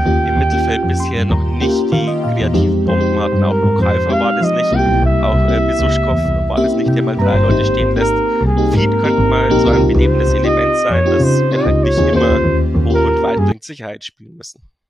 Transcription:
Already playing: G5
0.05 D#2 A#3 C#4 F4 G4
0.36 D#2
0.52 A#3 C#4 F4 G4
0.83 F2
1.00 C6
1.15 G2
1.30 D#2 A#5
1.61 A#3 C#4 F4 G4 G5
1.92 D#3 F5
2.07 D#5
2.24 A#2 F5
2.39 E2
2.54 F2 G#3 C4 D#4 G4
2.86 F2 C5
3.00 G#3 C4 D#4 G4
3.32 G2
3.51 A#4
3.63 G#2
3.78 F2 C5
4.09 G#3 C4 D#4 G4 F5
4.40 F3 D#5
4.71 C2 A#3 C4 E4 F4 G5
4.79 G4
4.86 B1
5.02 C2 E5
5.33 C2
5.48 A#3 C4 E4 G4
5.79 C#2
6.09 E2
6.25 C2
6.56 A#3 C4 C#4 G4 E5
6.64 E4
6.86 C3 G5
7.18 G2 A#5
7.22 C5
7.33 G1
7.49 G#1 A#3 C4 D#4 G4
7.80 G#1
7.96 A#3 C4 D#4 G4 A#4
8.41 C2
8.45 G#4
8.57 A#3 C4 D#4 G4
8.73 G#2 A#4
9.04 A#3 C4 D#4 G4
9.18 G#1
9.50 A#1 A#3 C4 D#4 G4
9.65 C#2 C4 D#4 F4 F#4
9.73 G4
9.81 C2
9.95 C#2
10.00 C5
10.27 C#2
10.42 C4 D#4 F4 G4 D#5
10.90 F2 C#5
11.05 C4 D#4 F4 G4
11.20 C#3 C5
11.51 C4 D#4 F4 G4 D#5
11.66 C#2
11.84 C#5
11.97 D#2 C4 D#4 F4 G#4
12.13 D#2 A#3 C#4 F4 F#4 C5
12.20 G4
12.29 D2
12.44 D#2
12.75 D#2
12.90 A#3 C#4 F4 G4
12.94 A#4
13.36 G2 G#4

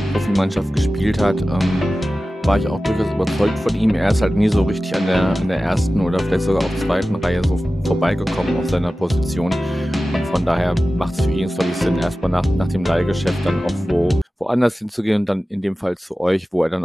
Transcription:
Already playing: G1 F3 A3 C4 D4 G4
0.15 F4 A4 C5
0.35 G2, closed hi-hat
0.56 D2, muted clean electric guitar stroke
0.77 F3 A3 C4 D4 G4, muted clean electric guitar stroke, kick, closed hi-hat
0.98 F1
1.19 F3 A3 C4 D4 G4, closed hi-hat
1.39 G1
1.61 snare, closed hi-hat
1.81 F3 A3 C4 D4 F4 G4 A4 D5
2.02 D2 E4 F4 G4 C5, closed hi-hat
2.43 D2 F3 A3 C4 G4 E5, kick, closed hi-hat
2.85 D2 E4 F4 G4 A4, closed hi-hat
3.27 snare, closed hi-hat
3.47 E4 F4 G4 C5
3.69 A1, closed hi-hat
3.89 A1, muted clean electric guitar stroke
4.10 F3 A3 C4 G4 E5, muted clean electric guitar stroke, kick, closed hi-hat
4.52 D2 F3 A3 C4 G4 E5, kick, closed hi-hat
4.94 snare, closed hi-hat
5.14 A1 F3 A3 C4 E4 F4 G4 C5
5.36 closed hi-hat
5.56 A1, muted clean electric guitar stroke
5.76 E3 C4 D4 G4 B4, kick, closed hi-hat
6.19 A1 C4 D4 G4 B4, closed hi-hat
6.61 snare, closed hi-hat
6.81 C4 D4 G4 B4
7.02 A2, closed hi-hat
7.23 E1, muted clean electric guitar stroke, closed hi-hat
7.43 E3 C4 D4 G4 B4, muted clean electric guitar stroke, kick, closed hi-hat
7.65 G1
7.84 E3 C4 D4 G4 B4, closed hi-hat
8.06 A1
8.27 snare, closed hi-hat
8.47 E3 B3 C4 D4 G4 C5
8.68 G1, closed hi-hat
8.89 muted clean electric guitar stroke
9.09 D2 F3 A3 C4 G4 E5, kick, closed hi-hat
9.51 D2 E4 F4 G4 C5, closed hi-hat
9.94 snare, closed hi-hat
10.14 E4 F4 G4 D5
10.35 A1, closed hi-hat
10.56 A1, muted clean electric guitar stroke
10.76 F3 A3 C4 G4 E5, muted clean electric guitar stroke, kick, closed hi-hat
11.18 D2 F3 A3 C4 G4 E5, kick, closed hi-hat
11.60 snare, closed hi-hat
11.81 A1 F3 A3 C4 E4 F4 G4 C5
12.02 closed hi-hat
12.23 G1, muted clean electric guitar stroke
12.42 F3 A3 C4 D4 G4, kick, closed hi-hat
12.85 G1 F4 A4 C5, closed hi-hat
13.27 snare, closed hi-hat
13.48 F4 A4 C5
13.68 G2, closed hi-hat
13.89 D2, muted clean electric guitar stroke
14.09 F3 A3 C4 D4 G4, muted clean electric guitar stroke, kick, closed hi-hat

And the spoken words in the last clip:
Profimannschaft gespielt hat, ähm, war ich auch durchaus überzeugt von ihm. Er ist halt nie so richtig an der, an der ersten oder vielleicht sogar auch zweiten Reihe so vorbeigekommen auf seiner Position. Und von daher macht es für ihn, glaube ich, Sinn, erstmal nach, nach dem Leihgeschäft dann auch wo, woanders hinzugehen und dann in dem Fall zu euch, wo er dann